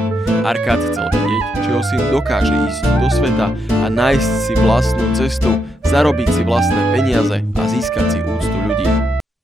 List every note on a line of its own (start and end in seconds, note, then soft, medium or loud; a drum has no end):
0.00 0.25 G2 medium
0.11 0.28 A4 medium
0.26 0.68 A2 medium
0.26 0.39 E3 medium
0.26 0.39 A3 medium
0.26 0.39 C4 medium
0.26 0.39 E4 medium
0.26 0.39 A4 medium
0.26 0.53 B4 medium
0.54 0.70 C#5 loud
0.68 1.11 E2 medium
0.68 0.92 E3 medium
0.68 0.92 B3 medium
0.68 0.92 D4 medium
0.68 0.92 G#4 medium
0.68 0.92 B4 medium
0.68 0.96 D5 medium
0.96 1.13 F5 medium
1.12 1.38 G#2 loud
1.12 1.24 E3 medium
1.12 1.24 B3 loud
1.12 1.24 D4 medium
1.12 1.24 G#4 loud
1.12 1.24 B4 loud
1.12 1.27 G#5 medium
1.25 1.43 B5 loud
1.40 1.54 B3 soft
1.40 1.55 D4 soft
1.40 1.54 G#4 medium
1.40 1.56 G#5 medium
1.40 muted upright bass stroke soft
1.54 1.96 G2 medium
1.54 1.77 E3 medium
1.54 1.77 B3 medium
1.54 1.78 D4 medium
1.54 1.78 G#4 medium
1.54 1.78 B4 medium
1.54 1.84 G5 medium
1.83 2.00 F5 loud
1.97 2.39 C2 medium
1.97 2.09 E3 medium
1.97 2.10 B3 medium
1.97 2.10 D4 loud
1.97 2.10 G#4 loud
1.97 2.10 B4 loud
1.97 2.25 E5 medium
2.25 2.41 D#5 medium
2.40 2.82 D2 medium
2.40 2.63 D3 medium
2.40 2.63 A3 medium
2.40 2.63 D4 medium
2.40 2.63 F4 medium
2.40 2.63 A4 medium
2.40 2.66 F5 loud
2.67 2.85 E5 medium
2.83 3.25 B1 loud
2.83 2.95 D3 medium
2.83 2.95 A3 loud
2.83 2.96 D4 loud
2.83 2.96 F4 loud
2.83 2.96 A4 medium
2.83 2.98 F5 medium
2.97 3.13 G5 medium
3.11 3.25 D4 soft
3.11 3.26 F4 soft
3.11 3.26 A4 medium
3.11 3.27 D5 medium
3.26 3.68 A1 medium
3.26 3.48 D3 medium
3.26 3.49 A3 medium
3.26 3.49 D4 medium
3.26 3.49 F4 medium
3.26 3.49 A4 medium
3.26 3.54 C5 medium
3.54 3.70 E4 medium
3.69 4.11 G1 medium
3.69 3.81 D3 medium
3.69 3.81 A3 medium
3.69 3.81 D4 loud
3.69 3.81 F4 medium
3.69 3.96 A4 medium
3.69 3.81 A4 loud
3.96 4.14 D5 loud
4.11 4.54 A1 medium
4.11 4.35 E3 medium
4.11 4.35 A3 medium
4.11 4.35 C4 medium
4.11 4.35 E4 medium
4.11 4.35 A4 medium
4.11 5.41 C5 loud
4.54 4.96 B1 medium
4.54 4.67 E3 medium
4.54 4.67 A3 medium
4.54 4.68 C4 loud
4.54 4.68 E4 loud
4.54 4.68 A4 loud
4.83 4.99 C4 soft
4.83 4.98 E4 soft
4.83 4.98 A4 medium
4.98 5.40 C2 medium
4.98 5.21 E3 medium
4.98 5.21 A3 medium
4.98 5.21 C4 medium
4.98 5.21 E4 medium
4.98 5.21 A4 medium
5.41 5.67 D2 medium
5.41 5.53 E3 medium
5.41 5.53 A3 medium
5.41 5.53 C4 medium
5.41 5.54 E4 loud
5.41 5.54 A4 loud
5.69 muted upright bass stroke soft
5.84 6.26 E2 medium
5.84 6.06 E3 medium
5.84 6.06 B3 medium
5.84 6.06 D4 medium
5.84 6.07 G#4 medium
5.84 6.07 B4 medium
5.84 6.00 D5 medium
5.99 6.14 C5 medium
6.12 6.29 D5 medium
6.26 6.68 F2 loud
6.26 6.38 E3 medium
6.26 6.39 B3 loud
6.26 6.39 D4 medium
6.26 6.39 G#4 loud
6.26 6.39 B4 loud
6.26 6.55 E5 medium
6.55 6.70 B3 soft
6.55 6.70 D4 medium
6.55 6.69 G#4 medium
6.55 6.72 G5 loud
6.69 7.11 G2 medium
6.69 6.92 E3 medium
6.69 6.92 B3 medium
6.69 6.93 D4 medium
6.69 6.93 G#4 medium
6.69 6.92 B4 medium
6.69 6.98 G#5 loud
6.98 7.07 E5 loud
7.12 7.54 G#2 medium
7.12 7.25 E3 medium
7.12 7.25 B3 medium
7.12 7.25 D4 medium
7.12 7.25 G#4 medium
7.12 7.25 B4 medium
7.55 7.81 A2 medium
7.55 7.78 E3 medium
7.55 7.78 A3 medium
7.55 7.78 C4 medium
7.55 7.78 E4 medium
7.55 7.78 A4 medium
7.83 8.42 D5 medium
7.83 muted upright bass stroke soft
7.98 8.40 E2 loud
7.98 8.11 E3 medium
7.98 8.11 A3 medium
7.98 8.11 C4 medium
7.98 8.11 E4 loud
7.98 8.11 A4 medium
8.27 8.41 C4 soft
8.27 8.42 E4 soft
8.27 8.41 A4 medium
8.40 8.83 A1 medium
8.40 8.64 E3 medium
8.40 8.64 A3 medium
8.40 8.64 C4 medium
8.40 8.64 E4 medium
8.40 8.64 A4 medium
8.40 8.69 E5 medium
8.69 8.87 D5 loud
8.84 9.20 C2 medium
8.84 8.96 E3 medium
8.84 8.96 A3 medium
8.84 8.97 C4 medium
8.84 8.97 E4 medium
8.84 8.97 A4 medium
8.84 9.20 E5 loud